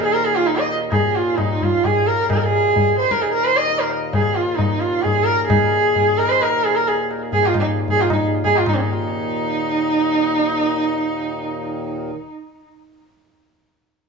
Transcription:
Already playing: harmonium D#2 A#2
0.00 sarangi G#4, tabla na
0.13 sarangi A#4
0.25 sarangi G#4
0.36 sarangi F4
0.45 sarangi D#4, tabla tin
0.58 sarangi D#5
0.69 tabla na
0.91 sarangi G#4, tabla na, tabla ge
1.16 sarangi F4
1.38 sarangi D#4, tabla na, tabla ge
1.62 sarangi F4, tabla ge
1.84 sarangi G#4, tabla tin, tabla ge
2.07 sarangi A#4
2.30 sarangi G#4, tabla na, tabla ge
2.37 sarangi A#4
2.44 sarangi G#4
2.76 tabla tin, tabla ge
2.99 sarangi C5, tabla na
3.11 sarangi A#4, tabla ke
3.22 sarangi G#4, tabla na
3.34 sarangi A#4
3.45 sarangi C5
3.57 sarangi D#5
3.67 tabla tin
3.80 sarangi A#4
3.90 tabla na
4.13 sarangi G#4, tabla na, tabla ge
4.36 sarangi F4
4.57 sarangi D#4, tabla na, tabla ge
4.80 sarangi F4, tabla te
5.02 sarangi G#4, tabla tin, tabla ge
5.24 sarangi A#4
5.47 sarangi G#4, tabla na, tabla ge
5.95 tabla tin, tabla ge
6.17 sarangi A#4, tabla na
6.28 sarangi C5 D#5
6.42 sarangi A#4, tabla na
6.65 sarangi G#4
6.76 sarangi A#4
6.88 sarangi G#4, tabla tin
7.11 tabla na
7.32 sarangi G#4, tabla tin, tabla ge
7.43 sarangi F4, tabla na
7.54 tabla na, tabla ge
7.59 sarangi D#4
7.88 sarangi G#4, tabla tin, tabla ge
7.99 sarangi F4, tabla na
8.10 sarangi D#4, tabla na, tabla ge
8.44 sarangi G#4, tabla tin, tabla ge
8.55 sarangi F4, tabla na
8.66 harmonium D#2 A#2, sarangi D#4, tabla na, tabla ge
8.75 sarangi C4
8.81 sarangi D#4

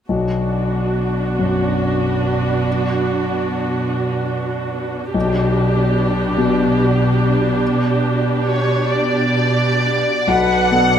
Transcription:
0.09 grand piano B1, cello section B2, viola section D4 F#4
1.39 grand piano F#2
5.13 grand piano B1, cello section B2, viola section D4 G4
6.37 grand piano B2
8.47 violin section C#5
8.91 violin section D5
10.27 grand piano B1, cello section B2, viola section D4 B4, violin section F#5
10.71 grand piano B3, viola section A4

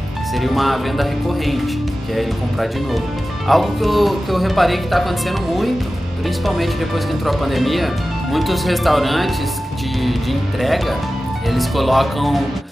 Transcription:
Already playing: picked electric bass G1, distorted electric guitar G2 D3 G3
0.15 picked electric bass D1, distorted electric guitar D2 A2, lead electric guitar A5, crash
0.36 picked electric bass D1, distorted electric guitar D2 A2 D3, lead electric guitar F5, kick, crash
0.48 lead electric guitar D5
0.57 picked electric bass C2, distorted electric guitar C3 G3 C4, lead electric guitar C5, snare, crash
0.69 lead electric guitar A4
0.80 picked electric bass D1, distorted electric guitar D2 A2, lead electric guitar F4, crash
0.91 lead electric guitar D4
1.01 picked electric bass A1, distorted electric guitar A2 E3 A3, lead electric guitar D4, kick, crash
1.23 picked electric bass D1, distorted electric guitar D2 A2, crash
1.44 picked electric bass D1, distorted electric guitar D2 A2 D3, kick, crash
1.65 picked electric bass D1, distorted electric guitar D2 A2, crash
1.87 picked electric bass C2, distorted electric guitar C3 G3 C4, kick, crash
2.10 crash
2.31 picked electric bass G1, distorted electric guitar G2 D3 G3, kick, snare, crash
2.53 crash
2.74 picked electric bass D1, distorted electric guitar D2 A2, lead electric guitar C5, crash
2.89 lead electric guitar D5
2.96 picked electric bass A1, distorted electric guitar A2 E3 A3, lead electric guitar A4, kick, crash
3.07 lead electric guitar D4
3.17 picked electric bass D1, distorted electric guitar D2 A2 D3, lead electric guitar C5, kick, crash
3.30 lead electric guitar D5
3.40 picked electric bass G1, distorted electric guitar G2 D3 G3, lead electric guitar A4, crash
3.51 lead electric guitar D4
3.61 picked electric bass D1, distorted electric guitar D2 A2, lead electric guitar D4, crash
3.84 picked electric bass D1, distorted electric guitar D2 A2 D3, kick, crash
4.06 picked electric bass C2, distorted electric guitar C3 G3 C4, snare, crash
4.27 picked electric bass D1, distorted electric guitar D2 A2, crash
4.49 picked electric bass A1, distorted electric guitar A2 E3 A3, lead electric guitar D5, kick, crash
4.61 lead electric guitar B4
4.71 picked electric bass D1, distorted electric guitar D2 A2, lead electric guitar D5, snare, crash
4.84 lead electric guitar B4
4.93 picked electric bass D1, distorted electric guitar D2 A2 D3, lead electric guitar D5, kick, crash
5.04 lead electric guitar B4
5.15 picked electric bass D1, distorted electric guitar D2 A2, lead electric guitar C5, crash
5.36 picked electric bass C2, distorted electric guitar C3 G3 C4, kick, crash
5.58 crash
5.80 picked electric bass F1, distorted electric guitar F2 C3 F3, kick, snare, crash
6.02 crash
6.23 lead electric guitar D5, crash
6.35 lead electric guitar B4
6.45 picked electric bass G1, distorted electric guitar G2 D3 G3, lead electric guitar D5, kick, crash
6.57 lead electric guitar B4
6.67 picked electric bass D1, distorted electric guitar D2 A2 D3, lead electric guitar D5, kick, crash
6.78 lead electric guitar B4
6.88 picked electric bass G1, distorted electric guitar G2 D3 G3, lead electric guitar D5, crash
7.10 picked electric bass D1, distorted electric guitar D2 A2, crash
7.32 picked electric bass D1, distorted electric guitar D2 A2 D3, kick, crash
7.54 picked electric bass C2, distorted electric guitar C3 G3 C4, lead electric guitar C5, snare, crash
7.66 lead electric guitar D5
7.75 picked electric bass D1, distorted electric guitar D2 A2, lead electric guitar F5, crash
7.89 lead electric guitar D5
7.98 picked electric bass A1, distorted electric guitar A2 E3 A3, lead electric guitar F5, kick, crash
8.11 lead electric guitar A5
8.19 picked electric bass D1, distorted electric guitar D2 A2, crash
8.24 lead electric guitar F5
8.34 lead electric guitar A5
8.41 picked electric bass D1, distorted electric guitar D2 A2 D3, kick, crash
8.46 lead electric guitar C6
8.56 lead electric guitar A5
8.62 picked electric bass D1, distorted electric guitar D2 A2, crash
8.67 lead electric guitar C6
8.79 lead electric guitar D6
8.84 picked electric bass C2, distorted electric guitar C3 G3 C4, lead electric guitar C6, kick, crash
9.07 lead electric guitar A5, crash
9.27 picked electric bass G1, distorted electric guitar G2 D3 G3, kick, snare, crash
9.51 crash
9.72 picked electric bass D1, distorted electric guitar D2 A2, crash
9.93 picked electric bass A1, distorted electric guitar A2 E3 A3, kick, crash
10.14 picked electric bass D1, distorted electric guitar D2 A2 D3, kick, crash
10.36 picked electric bass G1, distorted electric guitar G2 D3 G3, crash
10.59 picked electric bass D1, distorted electric guitar D2 A2, crash
10.80 picked electric bass D1, distorted electric guitar D2 A2 D3, lead electric guitar D6, kick, crash
10.92 lead electric guitar B5
11.02 picked electric bass C2, distorted electric guitar C3 G3 C4, lead electric guitar A5, snare, crash
11.12 lead electric guitar B5
11.22 picked electric bass D1, distorted electric guitar D2 A2, lead electric guitar A5, crash
11.36 lead electric guitar F#5
11.46 picked electric bass A1, distorted electric guitar A2 E3 A3, lead electric guitar E5, kick, crash
11.66 picked electric bass D1, distorted electric guitar D2 A2, lead electric guitar D5, crash
11.90 picked electric bass D1, distorted electric guitar D2 A2 D3, snare
12.02 snare
12.11 picked electric bass D1, distorted electric guitar D2 A2
12.24 snare
12.33 picked electric bass C2, distorted electric guitar C3 G3 C4, snare
12.55 snare

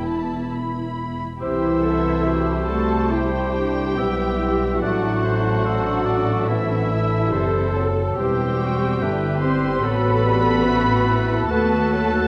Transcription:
Already playing: double bass section E1, cello section E2, clarinet E4, viola section E4, violin section B5
0.04 violin section A5
0.51 violin section B5
1.39 double bass section C2, french horn section E3, bassoon C4, violin section C4 E4 E5, clarinet E4, viola section E4, cello section G4, oboe C5, flute E6
1.82 violin section A3, bassoon B3, cello section A4
2.25 bassoon A3, clarinet F#4, cello section G4, oboe C5
2.68 bassoon G3, french horn section A3, cello section F#4, viola section A4, violin section A5
3.10 french horn section G3, bassoon C4, cello section E4, clarinet E4, violin section E4 G5, viola section G4, flute C6
3.54 cello section D4, flute D6
3.96 double bass section B1, violin section B3 G4, bassoon B3, cello section C4, clarinet E4, oboe E5, flute E6
4.39 violin section C4, cello section E4, clarinet G4
4.81 double bass section A1, french horn section F#3, bassoon A3, violin section D4 A4 F#5, viola section F#4, clarinet A4, oboe D5, flute F#6
5.24 violin section A4, oboe C5
5.64 bassoon A3, cello section D4, oboe C5, flute E6
6.06 oboe D5
6.47 french horn section E3, bassoon B3, cello section C4, viola section E4, violin section F#4 E5, oboe E5, flute E6
6.88 bassoon A3, violin section E4, cello section E4
7.30 double bass section F#1, bassoon G3, violin section C4 A4, cello section A4, clarinet A4, oboe C5
7.75 bassoon F#3
8.16 double bass section E1, bassoon E3, french horn section G3, violin section C4 G4 G5, clarinet G4, cello section G4, viola section G4, oboe C5
8.59 cello section F#4
8.99 double bass section G1, bassoon A3, violin section D4 G4, clarinet E4, cello section E4, oboe B4
9.40 bassoon G3, french horn section C4, violin section C4 C6, cello section G4, viola section C5
9.80 double bass section A1, french horn section B3, violin section C4 F#4 B5, clarinet F#4, cello section A4, oboe A4, viola section B4
9.85 bassoon F#3
10.24 bassoon G3
10.65 bassoon A3, clarinet F#4, cello section F#4, flute F#6
11.06 cello section E4, flute F#6
11.47 double bass section D#2, french horn section A3, violin section B3 F#4 A5, bassoon B3, clarinet F#4, cello section F#4, viola section A4, oboe B4, flute F#6
11.89 bassoon F#3, violin section A3, cello section A4

